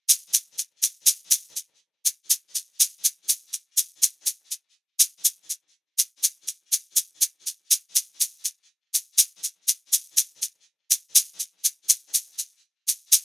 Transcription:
0.09 shaker
0.34 shaker
0.59 shaker
0.83 shaker
1.07 shaker
1.31 shaker
1.56 shaker
2.06 shaker
2.30 shaker
2.55 shaker
2.80 shaker
3.05 shaker
3.29 shaker
3.53 shaker
3.78 shaker
4.03 shaker
4.26 shaker
4.51 shaker
5.00 shaker
5.25 shaker
5.50 shaker
5.99 shaker
6.23 shaker
6.48 shaker
6.72 shaker
6.96 shaker
7.22 shaker
7.47 shaker
7.71 shaker
7.96 shaker
8.21 shaker
8.45 shaker
8.94 shaker
9.18 shaker
9.44 shaker
9.68 shaker
9.93 shaker
10.17 shaker
10.42 shaker
10.91 shaker
11.16 shaker
11.40 shaker
11.65 shaker
11.89 shaker
12.14 shaker
12.39 shaker
12.88 shaker
13.13 shaker

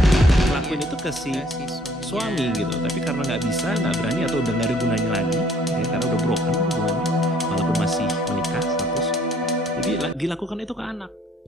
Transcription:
Already playing: F#1 E3 B3 B4 F#5
0.04 snare
0.12 snare, closed hi-hat, ride
0.21 kick
0.29 snare, closed hi-hat
0.38 snare
0.47 E3 B3 B4 E5, closed hi-hat
0.64 closed hi-hat
0.82 closed hi-hat
0.99 closed hi-hat
1.16 closed hi-hat
1.34 closed hi-hat
1.51 closed hi-hat
1.68 closed hi-hat
1.86 closed hi-hat
2.03 closed hi-hat
2.20 closed hi-hat
2.38 closed hi-hat
2.55 closed hi-hat
2.72 closed hi-hat
2.90 closed hi-hat
3.07 closed hi-hat
3.24 closed hi-hat
3.42 closed hi-hat
3.59 closed hi-hat
3.76 closed hi-hat
3.94 closed hi-hat
4.11 closed hi-hat
4.28 closed hi-hat
4.46 closed hi-hat
4.63 closed hi-hat
4.80 closed hi-hat
4.98 closed hi-hat
5.15 closed hi-hat
5.32 closed hi-hat
5.50 closed hi-hat
5.67 closed hi-hat
5.84 closed hi-hat
6.02 D5, closed hi-hat
6.19 closed hi-hat
6.36 closed hi-hat
6.54 closed hi-hat
6.71 closed hi-hat
6.88 closed hi-hat
7.06 closed hi-hat
7.23 closed hi-hat
7.40 closed hi-hat
7.58 closed hi-hat
7.75 closed hi-hat
7.92 closed hi-hat
8.10 closed hi-hat
8.27 closed hi-hat
8.44 closed hi-hat
8.62 closed hi-hat
8.79 closed hi-hat
8.97 closed hi-hat
9.14 closed hi-hat
9.31 closed hi-hat
9.49 closed hi-hat
9.66 closed hi-hat
9.83 closed hi-hat
10.01 closed hi-hat

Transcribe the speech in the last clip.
ngelakuin iya, itu ke si, ke si suami gitu. Tapi karena nggak bisa nggak berani atau udah nggak ada gunanya lagi ya, hmm. ya karena udah broken hubungannya walaupun masih menikah status. Jadi dilakukan itu ke anak.